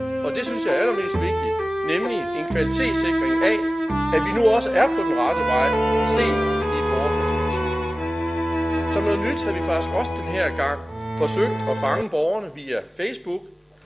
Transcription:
0.00 0.90 A2 medium
0.00 0.48 C4 medium
0.46 0.70 E4 medium
0.68 0.95 F4 medium
0.68 1.03 C5 medium
0.68 1.02 A5 medium
0.93 1.16 G4 medium
1.14 2.26 E2 medium
1.14 1.60 A4 medium
1.59 2.07 G4 medium
2.03 2.52 F4 medium
2.03 2.39 C5 medium
2.03 2.38 A5 medium
2.50 3.64 C2 medium
2.50 3.89 E4 medium
3.42 3.77 C5 medium
3.42 3.77 A5 medium
3.90 5.03 C2 medium
3.90 4.38 D4 medium
4.36 4.83 C4 medium
4.81 5.27 E4 medium
4.81 5.15 C5 medium
4.81 5.15 A5 medium
5.27 6.63 D2 medium
5.27 6.57 B4 medium
5.27 5.74 B4 loud
5.27 6.63 F5 medium
5.73 6.18 A4 medium
6.17 6.63 G4 medium
6.61 8.00 D#2 medium
6.61 7.52 G#4 medium
6.61 7.95 B4 medium
6.61 7.98 A5 medium
7.53 7.98 F#4 medium
7.99 9.44 E2 medium
7.99 10.37 E4 medium
7.99 9.41 B4 medium
7.99 9.46 A5 medium
9.44 10.66 E2 soft
9.44 10.66 B4 soft
9.44 10.68 G#5 soft
10.90 12.02 A2 soft
10.90 11.84 A4 medium
11.36 12.02 C5 soft
11.36 12.02 A5 soft
11.83 12.02 C5 medium

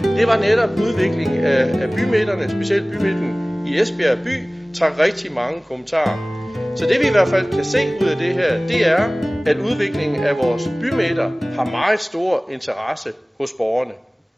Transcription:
0.00 0.94 G2 medium
0.00 0.95 E3 medium
0.00 0.74 G4 loud
0.05 0.73 A#3 medium
0.77 1.00 A3 medium
0.77 0.99 F4 medium
0.94 1.92 G#2 medium
0.94 1.93 E3 medium
0.98 1.24 G#3 medium
0.98 1.25 B3 medium
0.98 1.25 E4 medium
1.25 1.71 B3 medium
1.25 1.72 G#4 medium
1.74 1.97 A3 medium
1.74 1.98 F#4 medium
1.92 2.94 A2 medium
1.92 2.48 G3 medium
1.98 2.46 A3 medium
1.98 2.47 F4 medium
2.48 2.97 G3 medium
2.48 2.98 E4 medium
2.94 3.01 D3 medium
2.98 5.53 F3 medium
2.98 6.01 A3 medium
2.98 5.52 D4 medium
6.06 6.45 A2 medium
6.06 7.96 A3 soft
6.06 6.76 C5 medium
6.55 6.93 B2 medium
6.80 7.03 B4 medium
7.03 7.42 C3 medium
7.03 7.27 A4 medium
7.27 7.51 F4 medium
7.52 7.91 D3 medium
7.52 7.76 G4 medium
7.76 8.00 A4 medium
8.00 8.39 C3 medium
8.00 8.93 A3 soft
8.00 8.70 G4 medium
8.49 8.88 E3 medium
8.73 8.97 F4 medium
8.97 9.36 B2 medium
8.97 11.83 G#3 soft
8.97 9.21 E4 medium
9.22 9.45 D4 medium
9.45 9.84 C3 medium
9.45 9.70 C4 medium
9.70 9.94 D4 medium
9.94 10.32 D3 medium
9.94 10.17 E4 medium
10.18 10.42 G#4 medium
10.42 10.81 E3 medium
10.42 10.66 F4 medium
10.66 10.90 D4 medium
10.91 11.31 C3 medium
10.91 11.38 E4 medium
11.41 11.81 B2 medium
11.41 11.66 D4 medium
11.66 11.83 E4 medium

